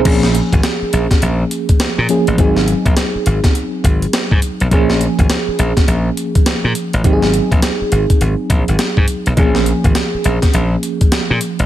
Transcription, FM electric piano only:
0.00 0.23 C4 medium
0.05 2.05 F3 medium
0.05 2.05 A#3 medium
0.05 2.06 C#4 medium
0.05 2.06 G#4 medium
2.09 2.38 F3 medium
2.09 2.38 A#3 medium
2.09 2.39 C#4 soft
2.09 2.39 G#4 medium
2.38 4.67 F#3 medium
2.38 4.67 C4 medium
2.38 4.68 D#4 medium
2.38 4.68 G#4 medium
4.71 7.00 F3 medium
4.71 7.01 A#3 medium
4.71 7.01 C#4 medium
4.71 7.02 G#4 medium
7.04 9.33 F#3 medium
7.04 9.34 C4 medium
7.04 9.34 D#4 medium
7.04 7.13 G4 medium
7.13 9.38 G#4 medium
9.37 11.65 F3 medium
9.37 11.65 A#3 medium
9.37 11.65 C#4 medium
9.37 11.65 G#4 medium

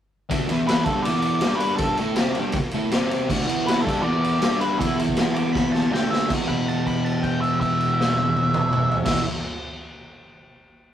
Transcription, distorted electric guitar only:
0.29 0.47 D3 loud
0.29 0.49 A3 medium
0.29 0.49 D4 loud
0.50 0.86 E3 medium
0.50 0.86 B3 medium
0.50 0.86 E4 loud
0.88 1.05 G3 medium
0.88 1.05 D4 loud
0.88 1.06 G4 loud
1.07 1.43 E3 loud
1.07 1.43 B3 loud
1.07 1.43 E4 loud
1.45 1.99 G3 medium
1.45 2.00 D4 medium
1.45 2.00 G4 loud
2.00 2.17 A3 loud
2.00 2.17 E4 loud
2.00 2.18 A4 loud
2.18 2.36 C4 medium
2.18 2.36 G4 loud
2.18 2.37 C5 loud
2.39 2.55 G3 medium
2.39 2.55 D4 loud
2.39 2.56 G4 loud
2.59 muted distorted electric guitar stroke medium
2.74 2.92 A3 medium
2.74 2.92 E4 loud
2.74 2.93 A4 medium
2.94 3.30 C4 medium
2.94 3.30 G4 loud
2.94 3.30 C5 loud
3.29 3.46 D3 loud
3.29 3.47 A3 medium
3.29 3.48 D4 loud
3.46 3.84 E3 loud
3.46 3.85 B3 medium
3.46 3.85 E4 loud
3.85 4.03 G3 medium
3.85 4.03 D4 loud
3.85 4.05 G4 loud
4.02 4.40 E3 loud
4.02 4.40 B3 loud
4.02 4.41 E4 loud
4.40 4.78 G3 loud
4.40 4.79 D4 loud
4.40 4.79 G4 loud
4.79 5.90 E3 loud
4.79 5.91 B3 loud
4.79 5.92 E4 loud
5.90 6.28 D3 medium
5.90 6.29 A3 medium
5.90 6.29 D4 loud
6.28 9.04 E2 loud
6.28 9.06 B2 loud
6.28 9.08 E3 loud
9.04 9.21 E2 medium
9.04 9.23 B2 loud
9.04 9.23 E3 loud

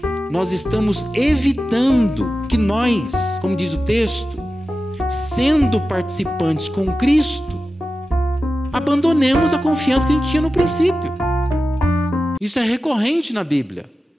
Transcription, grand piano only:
0.03 0.25 G4 medium
0.34 0.56 A4 medium
0.65 0.87 G4 medium
0.96 1.40 F4 medium
1.58 1.80 G4 medium
1.90 2.12 D#4 medium
2.21 2.43 C4 medium
2.52 2.74 D4 medium
2.82 3.05 C4 medium
3.13 3.36 F#4 medium
3.44 3.89 C#4 medium
4.07 4.29 F4 medium
4.38 4.60 F#4 soft
4.68 4.91 G#4 medium
5.00 5.22 F#4 medium
5.31 5.53 F4 medium
5.62 5.84 F#4 medium
5.94 6.16 F4 medium
6.25 6.47 F#4 medium
6.56 6.78 G#4 medium
6.87 7.09 F#4 medium
7.18 7.62 F4 medium
7.81 8.02 F#4 medium
8.11 8.33 F4 medium
8.42 8.64 C4 medium
8.75 8.96 C#4 medium
9.05 9.27 C4 medium
9.35 9.57 F4 medium
9.66 9.88 D4 medium
9.97 10.41 C4 medium
10.58 10.80 F4 medium
10.89 11.11 F4 medium
11.20 11.42 F4 medium
11.51 11.73 D#4 medium
11.81 12.04 D4 medium
12.12 12.35 C4 medium

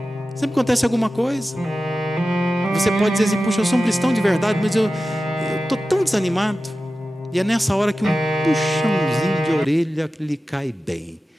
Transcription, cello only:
0.00 0.10 D#3 medium
1.56 1.66 F3 soft
1.65 2.18 D#3 medium
2.17 2.65 F3 medium
2.64 3.60 G3 medium
3.61 4.54 F3 medium
4.52 4.63 D#3 medium
4.61 4.69 F3 soft
4.68 6.27 D#3 medium
8.05 9.53 D#3 medium
9.51 9.65 E3 medium

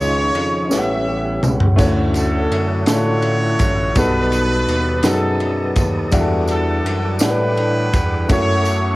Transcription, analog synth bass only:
0.00 0.31 C#2 loud
0.35 0.68 F2 medium
0.71 1.39 A1 loud
1.44 1.77 C#2 medium
1.78 2.47 D2 loud
2.51 2.85 F#2 medium
2.87 3.56 A2 loud
3.59 3.93 A1 medium
3.96 4.64 B1 loud
4.68 5.01 D#2 medium
5.04 5.73 F#2 medium
5.76 6.10 D#2 medium
6.12 6.81 E2 loud
6.85 7.18 F#2 medium
7.21 7.89 A2 loud
7.93 8.27 E2 medium
8.30 8.95 F#2 loud

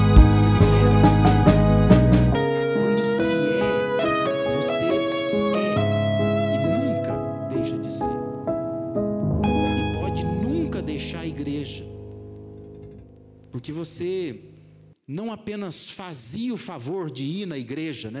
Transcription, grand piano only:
0.00 0.60 G#3 medium
0.00 0.16 D#4 soft
0.17 1.02 D#4 medium
0.60 1.44 G#3 medium
1.03 1.88 D#4 medium
1.03 1.23 G#5 medium
1.25 1.44 F#5 medium
1.46 2.29 G#3 medium
1.46 1.86 D#5 medium
1.90 2.31 D#4 medium
1.90 2.29 D#5 medium
2.32 5.72 C#3 medium
2.75 4.42 G#3 soft
3.18 4.02 E4 soft
3.61 4.44 G#4 soft
4.03 4.88 E4 soft
4.46 6.16 G#4 soft
4.89 6.60 E4 soft
5.33 6.18 G#3 soft
5.76 9.39 G#2 soft
6.19 7.96 G#3 soft
6.64 7.53 E4 soft
7.10 7.99 G#4 soft
7.54 8.46 E4 soft
8.01 9.39 G#4 soft
8.01 8.44 G#5 soft
8.47 9.40 E4 soft
8.47 8.91 E5 soft
8.96 9.38 G#3 soft
8.96 9.40 D#5 soft
9.22 12.53 G#1 soft
9.31 12.61 D#2 soft
9.39 12.69 G#3 soft
9.47 12.77 B3 soft
9.55 12.86 D#4 soft
9.64 12.94 B4 soft

